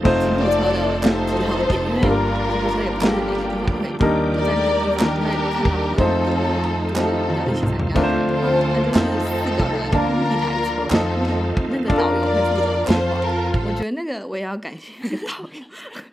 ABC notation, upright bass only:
X:1
M:6/8
L:1/8
Q:3/8=61
K:Fmix
V:1 name="Upright bass" clef=bass
F,,,4- F,,, F,,, | G,,,4- G,,, D,, | E,,4- E,, E,, | F,,4- F,, C,, |
D,,3 F,,2 C,, | D,,3 F,,2 E,, | F,,3 F,,2 A,,, |]